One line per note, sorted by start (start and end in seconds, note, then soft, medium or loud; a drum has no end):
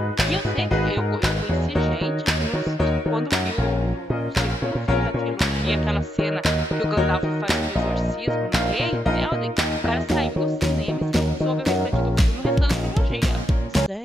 0.18 0.35 G#1 loud
0.18 0.35 D#4 medium
0.18 0.36 F#4 medium
0.18 0.36 G#4 medium
0.18 0.36 C#5 medium
0.18 clap loud
0.44 0.53 G#2 loud
0.44 0.62 D#4 medium
0.44 0.62 F#4 medium
0.44 0.62 G#4 medium
0.44 0.62 B4 medium
0.58 0.66 G#2 medium
0.71 0.88 G#1 loud
0.71 0.88 D#4 loud
0.71 0.88 F#4 loud
0.71 0.88 G#4 loud
0.71 0.88 B4 loud
0.97 1.14 G#2 medium
0.97 1.14 D#4 medium
0.97 1.14 F#4 medium
0.97 1.14 G#4 medium
0.97 1.14 A#4 medium
1.23 1.40 G#1 medium
1.23 1.40 D#4 medium
1.23 1.40 F#4 medium
1.23 1.40 G#4 medium
1.23 1.40 B4 medium
1.23 clap loud
1.49 1.66 E2 medium
1.49 1.66 D#4 medium
1.49 1.66 F#4 medium
1.49 1.66 G#4 medium
1.49 1.66 C#5 medium
1.75 1.92 D#2 loud
1.75 1.92 D#4 loud
1.75 1.92 F#4 loud
1.75 1.92 A#4 medium
1.75 1.92 C#5 loud
2.01 2.18 D#3 loud
2.01 2.18 D#4 medium
2.01 2.18 F#4 medium
2.01 2.18 A#4 medium
2.01 2.18 C#5 medium
2.27 2.44 D#2 medium
2.27 2.44 D#4 medium
2.27 2.44 F#4 medium
2.27 2.44 A#4 medium
2.27 2.44 C#5 medium
2.27 clap loud
2.53 2.62 D#3 medium
2.53 2.70 D#4 medium
2.53 2.70 F#4 medium
2.53 2.70 A#4 medium
2.53 2.70 C#5 medium
2.66 2.75 D#3 medium
2.79 2.96 D#2 loud
2.79 2.96 D#4 loud
2.79 2.96 F#4 loud
2.79 2.96 A#4 loud
2.79 2.97 C#5 loud
3.05 3.23 D#3 medium
3.05 3.22 D#4 medium
3.05 3.22 F#4 medium
3.05 3.23 A#4 medium
3.05 3.23 C#5 medium
3.31 3.49 F#2 medium
3.31 3.48 D#4 medium
3.31 3.49 F#4 medium
3.31 3.49 A#4 medium
3.31 3.49 C#5 medium
3.31 clap loud
3.57 3.92 A#1 medium
3.57 3.99 C#4 medium
3.57 3.99 F4 medium
3.57 4.00 A#4 medium
3.57 4.00 C#5 medium
4.10 4.27 A#2 medium
4.10 4.27 C#4 medium
4.10 4.27 F4 medium
4.10 4.27 A#4 medium
4.10 4.27 D#5 medium
4.36 4.53 A#1 loud
4.36 4.53 C#4 medium
4.36 4.53 F4 medium
4.36 4.53 A#4 medium
4.36 4.53 C#5 medium
4.36 clap loud
4.62 4.71 A#2 loud
4.62 4.79 C#4 medium
4.62 4.79 F4 medium
4.62 4.79 A#4 medium
4.62 4.79 C#5 medium
4.75 4.84 A#2 medium
4.88 5.05 A#1 loud
4.88 5.05 C#4 loud
4.88 5.05 F4 loud
4.88 5.05 A#4 loud
4.88 5.05 C#5 loud
5.14 5.31 A#2 loud
5.14 5.31 C#4 medium
5.14 5.31 F4 medium
5.14 5.31 A#4 medium
5.14 5.31 C#5 medium
5.40 5.66 C#2 medium
5.40 5.57 C#4 medium
5.40 5.57 F4 medium
5.40 5.57 A#4 medium
5.40 5.57 C#5 medium
5.40 clap loud
5.66 6.00 D#2 loud
5.66 6.08 D#4 medium
5.66 6.08 F#4 medium
5.66 6.08 A#4 medium
5.66 6.08 C#5 medium
6.18 6.35 D#3 medium
6.18 6.35 D#4 medium
6.18 6.36 F#4 medium
6.18 6.36 A#4 medium
6.18 6.36 C#5 medium
6.44 6.62 D#2 loud
6.44 6.61 D#4 medium
6.44 6.62 F#4 medium
6.44 6.62 A#4 medium
6.44 6.62 D#5 medium
6.44 clap loud
6.71 6.79 D#3 loud
6.71 6.88 D#4 medium
6.71 6.88 F#4 medium
6.71 6.88 A#4 medium
6.71 6.88 D#5 medium
6.84 6.92 D#3 medium
6.97 7.14 D#2 loud
6.97 7.14 D#4 loud
6.97 7.14 F#4 loud
6.97 7.14 A#4 loud
6.97 7.14 C#5 loud
7.23 7.40 D#3 loud
7.23 7.40 D#4 medium
7.23 7.40 F#4 medium
7.23 7.40 A#4 medium
7.23 7.40 D#5 medium
7.49 7.66 D#2 medium
7.49 7.66 D#4 medium
7.49 7.66 F#4 medium
7.49 7.66 A#4 medium
7.49 7.66 C#5 medium
7.49 clap loud
7.75 8.09 A#1 medium
7.75 8.17 D#4 medium
7.75 8.17 F4 medium
7.75 8.17 A#4 medium
7.75 8.17 D#5 medium
8.27 8.44 A#2 medium
8.27 8.44 D#4 medium
8.27 8.44 F4 medium
8.27 8.44 A#4 medium
8.27 8.44 D#5 medium
8.53 8.70 A#1 loud
8.53 8.70 D#4 medium
8.53 8.70 F4 medium
8.53 8.70 A#4 medium
8.53 8.71 F5 medium
8.53 clap loud
8.79 8.88 A#2 medium
8.79 8.96 D#4 medium
8.79 8.96 F4 medium
8.79 8.96 A#4 medium
8.79 8.97 D#5 medium
8.93 9.01 A#2 medium
9.05 9.23 A#1 medium
9.05 9.22 D#4 loud
9.05 9.22 F4 loud
9.05 9.23 A#4 loud
9.05 9.23 D#5 loud
9.31 9.49 A#2 medium
9.31 9.48 D#4 medium
9.31 9.49 F4 medium
9.31 9.49 A#4 medium
9.31 9.49 D#5 medium
9.57 9.75 D#2 medium
9.57 9.74 D#4 medium
9.57 9.75 F4 medium
9.57 9.75 A#4 medium
9.57 9.75 D#5 medium
9.57 clap loud
9.84 10.01 E2 medium
9.84 10.01 D#4 medium
9.84 10.01 F4 medium
9.84 10.01 A#4 medium
9.84 10.01 D#5 medium
10.09 10.27 D#2 loud
10.09 10.27 D#4 loud
10.09 10.27 F#4 medium
10.09 10.27 A#4 medium
10.09 10.27 C#5 loud
10.09 snare soft
10.36 10.53 D#3 loud
10.36 10.53 D#4 loud
10.36 10.53 F#4 medium
10.36 10.53 A#4 medium
10.36 10.53 C#5 loud
10.62 10.79 D#2 medium
10.62 10.79 D#4 medium
10.62 10.79 F#4 medium
10.62 10.79 A#4 medium
10.62 10.79 C#5 medium
10.62 snare medium
10.88 10.97 D#3 medium
10.88 11.05 D#4 medium
10.88 11.05 F#4 medium
10.88 11.05 A#4 medium
10.88 11.05 D#5 medium
11.01 11.10 D#3 medium
11.14 11.31 D#2 loud
11.14 11.31 D#4 medium
11.14 11.31 F#4 medium
11.14 11.31 A#4 medium
11.14 11.31 C#5 medium
11.14 snare medium
11.40 11.57 D#3 medium
11.40 11.57 D#4 medium
11.40 11.57 F#4 medium
11.40 11.57 A#4 medium
11.40 11.57 D#5 medium
11.66 11.83 F#2 medium
11.66 11.83 D#4 loud
11.66 11.83 F#4 medium
11.66 11.83 A#4 loud
11.66 11.83 C#5 loud
11.66 snare medium
11.92 12.26 A#1 medium
11.92 12.34 C#4 medium
11.92 12.34 F4 medium
11.92 12.34 A#4 medium
11.92 12.34 C#5 medium
12.18 kick loud
12.18 snare medium
12.44 12.62 A#2 medium
12.44 12.61 C#4 loud
12.44 12.62 F4 loud
12.44 12.62 A#4 medium
12.44 12.62 C#5 loud
12.57 kick medium
12.70 12.88 A#1 loud
12.70 12.88 C#4 medium
12.70 12.88 F4 medium
12.70 12.88 A#4 medium
12.70 12.88 D#5 medium
12.70 snare medium
12.97 13.05 A#2 loud
12.97 13.14 C#4 medium
12.97 13.14 F4 medium
12.97 13.14 A#4 medium
12.97 13.14 C#5 medium
12.97 kick medium
13.10 13.18 A#2 medium
13.23 13.40 A#1 loud
13.23 13.40 C#4 medium
13.23 13.40 F4 medium
13.23 13.40 A#4 medium
13.23 13.40 D#5 loud
13.23 kick loud
13.23 snare medium
13.49 13.66 A#2 loud
13.49 13.66 C#4 medium
13.49 13.66 F4 medium
13.49 13.66 A#4 medium
13.49 13.66 C#5 medium
13.49 kick medium
13.75 13.86 C#2 medium
13.75 13.86 C#4 loud
13.75 13.86 F4 loud
13.75 13.86 A#4 loud
13.75 13.86 C#5 loud
13.75 snare medium